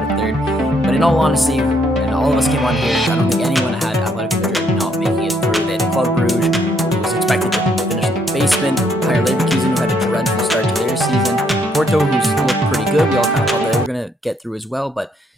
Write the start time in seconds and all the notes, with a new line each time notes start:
Already playing: D2 D4 A4 A5
0.10 G3
0.22 A3
0.34 D3
0.47 G3
0.59 A3 C4
0.72 D3
0.84 G3
0.97 A3
1.09 D2 D3
1.21 G3
1.34 A3
1.46 D3
1.58 G3
1.71 A3
1.83 D3
1.96 G3
2.08 A3, reverse cymbal
2.21 D3
2.33 A3
2.45 D3
2.57 D4
2.70 D3
2.82 G3
2.95 A3
3.07 E2 E3 G3 E4 F#4, shaker
3.20 F#3, mid tom
3.32 G3, open hi-hat, shaker
3.45 E2 E3, shaker
3.57 F#3, clap, mid tom, shaker
3.69 G3
3.81 E2 E3, open hi-hat, shaker
3.94 F#3, mid tom, shaker
4.06 E2 G3, shaker
4.19 E3
4.31 F#3, mid tom, open hi-hat, shaker
4.44 E2 G3, shaker
4.56 E3 E4, clap, shaker
4.68 F#3, mid tom
4.80 E2 G3, open hi-hat, shaker
4.93 E3, shaker
5.05 E2 F#3, mid tom, shaker
5.18 G3
5.30 E3, open hi-hat, shaker
5.43 E2 F#3, mid tom, shaker
5.55 G3, clap, shaker
5.68 E3
5.80 E2 F#3, mid tom, open hi-hat, shaker
5.92 G3, shaker
6.04 E2 E3, shaker
6.17 F#3, mid tom
6.29 G3, open hi-hat, shaker
6.42 E2 E3, shaker
6.54 F#3, clap, mid tom, shaker
6.67 G3
6.79 E2 E3, open hi-hat, shaker
6.92 F#3, mid tom, shaker
7.04 E2 G3 F#4, shaker
7.16 E3
7.28 F#3, mid tom, open hi-hat, shaker
7.41 E2 G3, shaker
7.53 E3, clap, shaker
7.66 F#3, mid tom
7.78 E2 G3, open hi-hat, shaker
7.91 E3, shaker
8.03 E2 F#3, mid tom, shaker
8.16 G3
8.28 E3, open hi-hat, shaker
8.40 E2 F#3, mid tom, shaker
8.52 G3 A4, clap, shaker
8.65 E3
8.77 E2 F#3, mid tom, open hi-hat, shaker
8.90 G3, shaker
9.02 E2 E3, shaker
9.15 F#3, mid tom
9.27 G3, open hi-hat, shaker
9.40 E2 E3, shaker
9.52 F#3, clap, mid tom, shaker
9.64 G3
9.76 E2 E3, open hi-hat, shaker
9.89 F#3, mid tom, shaker
10.01 E2 G3, shaker
10.14 E3
10.26 F#3, mid tom, open hi-hat, shaker
10.39 B1 G3, shaker
10.51 E3, clap, shaker
10.64 F#3, mid tom
10.76 D2 G3, open hi-hat, shaker
10.88 E3, shaker
11.00 D2 D3 D4 G4 A4 G5, riser, shaker
11.13 G3, mid tom
11.25 A3, open hi-hat, shaker
11.38 D2 D3, shaker
11.50 G3, clap, mid tom, shaker
11.63 A3
11.75 D2 D3, open hi-hat, shaker
11.88 G3, mid tom, shaker
12.00 D2 D3 G4, shaker
12.12 G3
12.24 A3, mid tom, open hi-hat, shaker
12.37 D2 D3, shaker
12.49 G3, clap, shaker
12.62 A3, mid tom
12.74 D2 D3, open hi-hat, shaker
12.87 G3, shaker
12.99 D2 D3 G4, mid tom, shaker
13.12 G3
13.24 A3, open hi-hat, shaker
13.36 D2 D3, mid tom, shaker
13.48 G3, clap, shaker
13.61 A3
13.73 D2 D3, mid tom, open hi-hat, shaker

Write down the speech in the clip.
to third. But in all honesty, and all of us came on here, I don't think anyone had Atletico Madrid not making it through. They had Club Bruges, who was expected to finish in the basement, Bayer Leverkusen, who had a dreadful start to their season, Porto, who's looked pretty good. We all kind of thought that they were going to get through as well, but